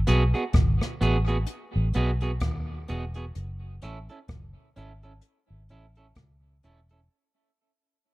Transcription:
0.07 0.32 B1 medium
0.07 0.22 B3 medium
0.07 0.23 F#4 medium
0.07 0.23 G#4 medium
0.07 closed hi-hat medium
0.34 0.44 B3 soft
0.34 0.43 F#4 medium
0.34 0.43 G#4 medium
0.34 closed hi-hat soft
0.53 0.79 G#1 medium
0.53 kick loud
0.53 cross-stick medium
0.53 closed hi-hat medium
0.81 cross-stick medium
1.01 1.44 A1 medium
1.01 1.16 B3 medium
1.01 1.16 F#4 medium
1.01 1.17 G#4 medium
1.01 closed hi-hat medium
1.28 1.37 B3 soft
1.28 1.37 F#4 medium
1.28 1.37 G#4 medium
1.28 closed hi-hat soft
1.46 closed hi-hat medium
1.76 1.94 A1 medium
1.93 2.38 B1 medium
1.93 2.10 B3 medium
1.93 2.10 F#4 medium
1.93 2.11 G#4 medium
1.93 closed hi-hat medium
2.20 2.31 B3 soft
2.20 2.31 F#4 medium
2.20 2.30 G#4 medium
2.20 closed hi-hat soft
2.40 2.85 D#2 medium
2.40 kick medium
2.40 cross-stick loud
2.40 closed hi-hat medium
2.88 3.32 E1 medium
2.88 3.04 B3 medium
2.88 3.04 F#4 medium
2.88 3.04 G#4 medium
2.88 closed hi-hat medium
3.14 3.25 B3 soft
3.14 3.24 F#4 medium
3.14 3.24 G#4 medium
3.14 closed hi-hat soft
3.35 3.79 F#1 medium
3.35 closed hi-hat medium
3.81 4.07 A1 medium
3.81 3.97 C#4 medium
3.81 3.98 E4 medium
3.81 3.98 A4 medium
3.81 closed hi-hat medium
4.09 4.19 C#4 soft
4.09 4.19 E4 soft
4.09 4.18 A4 medium
4.09 closed hi-hat soft
4.28 4.54 F#1 medium
4.28 kick loud
4.28 cross-stick medium
4.28 closed hi-hat medium
4.76 5.19 G#1 medium
4.76 4.91 C#4 medium
4.76 4.92 E4 medium
4.76 4.92 A4 medium
4.76 closed hi-hat medium
5.03 5.12 C#4 soft
5.03 5.12 E4 soft
5.03 5.12 A4 medium
5.03 closed hi-hat soft
5.21 closed hi-hat medium
5.50 5.68 G#1 medium
5.69 6.13 A1 medium
5.69 5.85 C#4 medium
5.69 5.85 E4 medium
5.69 5.86 A4 medium
5.69 closed hi-hat medium
5.95 6.06 C#4 medium
5.95 6.06 E4 medium
5.95 6.06 A4 medium
5.95 closed hi-hat soft
6.15 6.60 C#2 medium
6.15 kick medium
6.15 cross-stick loud
6.15 closed hi-hat medium
6.63 7.07 E1 medium
6.63 6.79 C#4 medium
6.63 6.79 E4 medium
6.63 6.79 A4 medium
6.63 closed hi-hat medium
6.89 7.00 C#4 soft
6.89 7.00 E4 soft
6.89 6.99 A4 medium
6.89 closed hi-hat soft

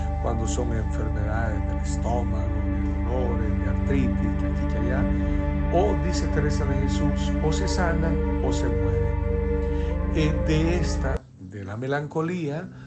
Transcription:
0.00 11.17 G1 medium
0.00 11.17 D2 medium
0.00 11.17 G2 medium
0.00 11.17 D3 medium
0.00 9.88 G3 medium
0.00 11.17 D4 medium
0.00 11.17 G5 medium
5.02 impact medium
7.46 8.04 A#4 medium
8.08 9.91 A#4 loud
9.52 11.17 F3 medium
9.90 10.52 C5 loud
10.51 11.14 G#4 loud
11.12 11.17 A#4 loud

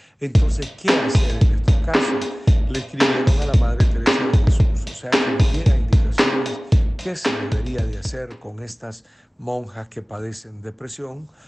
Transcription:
0.35 kick loud
0.35 closed hi-hat medium
0.62 closed hi-hat medium
0.88 snare loud
0.88 clap medium
0.88 closed hi-hat medium
1.15 kick medium
1.15 open hi-hat medium
1.30 closed hi-hat medium
1.41 kick loud
1.41 closed hi-hat medium
1.68 kick medium
1.68 closed hi-hat medium
1.94 snare loud
1.94 clap medium
1.94 closed hi-hat loud
2.22 closed hi-hat medium
2.48 kick loud
2.48 closed hi-hat medium
2.75 closed hi-hat medium
3.01 snare loud
3.01 clap medium
3.01 closed hi-hat loud
3.27 kick medium
3.27 open hi-hat medium
3.42 closed hi-hat medium
3.54 kick loud
3.54 closed hi-hat medium
3.80 kick medium
3.80 closed hi-hat medium
4.07 snare loud
4.07 clap medium
4.07 closed hi-hat loud
4.34 kick loud
4.34 closed hi-hat medium
4.47 kick medium
4.60 kick loud
4.60 closed hi-hat medium
4.87 closed hi-hat medium
5.13 snare loud
5.13 clap medium
5.13 closed hi-hat medium
5.40 kick medium
5.40 open hi-hat medium
5.54 closed hi-hat medium
5.66 kick loud
5.66 closed hi-hat medium
5.93 kick medium
5.93 closed hi-hat medium
6.19 snare loud
6.19 clap medium
6.19 closed hi-hat loud
6.46 closed hi-hat medium
6.72 kick loud
6.72 closed hi-hat medium
6.99 closed hi-hat medium
7.25 snare loud
7.25 clap medium
7.25 closed hi-hat medium
7.52 kick loud
7.52 closed hi-hat medium
7.66 closed hi-hat medium
7.78 kick loud
7.78 closed hi-hat medium
7.93 closed hi-hat soft
8.05 kick loud
8.05 closed hi-hat medium
8.31 snare loud
8.31 clap medium
8.31 closed hi-hat medium
8.58 kick loud
8.58 open hi-hat medium
8.72 kick medium

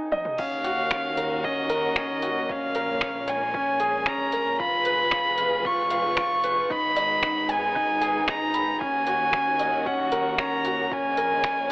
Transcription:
0.00 0.41 D#4 medium
0.00 0.12 D#5 medium
0.00 0.41 G#5 medium
0.12 0.37 D#5 loud
0.12 high tom medium
0.25 mid tom medium
0.38 2.47 D#2 medium
0.38 2.47 D#3 medium
0.38 4.56 A#3 medium
0.38 0.64 C#4 medium
0.38 2.47 C#4 medium
0.38 2.47 F#4 medium
0.38 1.46 F5 loud
0.38 kick loud
0.38 crash loud
0.64 0.90 F#4 medium
0.64 closed hi-hat medium
0.91 1.16 C#4 medium
0.91 finger snap medium
0.91 kick loud
1.17 1.43 A#4 medium
1.17 closed hi-hat medium
1.44 1.59 C#4 medium
1.44 2.52 D#5 medium
1.44 kick loud
1.70 1.95 A#4 loud
1.70 closed hi-hat medium
1.96 2.12 C#4 loud
1.96 finger snap loud
1.96 kick loud
2.22 2.38 F#4 medium
2.22 closed hi-hat medium
2.48 4.57 A#1 loud
2.48 4.57 G#3 medium
2.48 4.57 C#4 medium
2.48 2.74 C#4 medium
2.48 3.30 F5 loud
2.48 kick loud
2.75 3.01 A#4 medium
2.75 closed hi-hat medium
3.01 3.27 C#4 medium
3.01 finger snap medium
3.01 kick loud
3.28 3.53 C#5 medium
3.28 4.10 G#5 loud
3.28 closed hi-hat medium
3.54 3.69 C#4 medium
3.54 kick loud
3.80 4.05 G#4 medium
3.80 closed hi-hat medium
4.06 4.22 C#4 loud
4.06 4.60 A#5 loud
4.06 finger snap loud
4.06 kick loud
4.32 4.58 A#4 medium
4.32 closed hi-hat medium
4.59 6.68 F1 medium
4.59 6.68 F3 medium
4.59 6.68 F4 medium
4.59 4.85 F4 medium
4.59 6.68 G#4 medium
4.59 6.68 B4 medium
4.59 5.68 B5 loud
4.59 kick loud
4.85 5.11 B4 medium
4.85 closed hi-hat medium
5.11 5.37 F4 medium
5.11 finger snap medium
5.11 kick loud
5.38 5.64 F5 medium
5.38 closed hi-hat medium
5.65 5.80 F4 medium
5.65 6.73 C#6 loud
5.65 kick loud
5.90 6.16 F5 loud
5.90 closed hi-hat medium
6.17 6.33 F4 loud
6.17 finger snap loud
6.17 kick loud
6.44 6.59 B4 medium
6.44 closed hi-hat medium
6.70 8.78 G#1 medium
6.70 8.79 G#3 medium
6.70 8.79 B3 medium
6.70 8.79 D#4 medium
6.70 6.95 D#4 medium
6.70 7.53 B5 loud
6.70 kick loud
6.96 7.22 D#5 medium
6.96 closed hi-hat medium
7.23 7.48 D#4 medium
7.23 finger snap medium
7.23 kick loud
7.49 7.74 G#5 medium
7.49 8.31 G#5 loud
7.49 closed hi-hat medium
7.75 7.90 D#4 medium
7.75 kick loud
8.01 8.17 G#4 medium
8.01 closed hi-hat medium
8.28 8.43 D#4 medium
8.28 8.81 A#5 loud
8.28 finger snap medium
8.28 kick loud
8.54 8.79 B5 medium
8.54 closed hi-hat medium
8.80 10.89 D#2 medium
8.80 10.89 D#3 medium
8.80 11.72 A#3 medium
8.80 9.06 C#4 medium
8.80 10.89 C#4 medium
8.80 10.89 F#4 medium
8.80 9.88 G#5 loud
8.80 kick loud
9.07 9.32 F#4 medium
9.07 closed hi-hat medium
9.33 9.59 C#4 medium
9.33 finger snap medium
9.33 kick loud
9.59 9.85 D#5 medium
9.59 closed hi-hat medium
9.86 10.01 C#4 loud
9.86 10.41 F#5 loud
9.86 kick loud
10.12 10.37 A#4 loud
10.12 closed hi-hat medium
10.38 10.54 C#4 loud
10.38 10.94 A#5 medium
10.38 finger snap medium
10.38 kick loud
10.65 10.80 F#4 medium
10.65 closed hi-hat medium
10.91 11.72 A#1 medium
10.91 11.72 G#3 medium
10.91 11.72 C#4 medium
10.91 11.16 C#4 medium
10.91 11.72 G#5 loud
10.91 kick medium
11.17 11.43 A#4 medium
11.17 closed hi-hat medium
11.44 11.69 C#4 medium
11.44 finger snap medium
11.44 kick loud

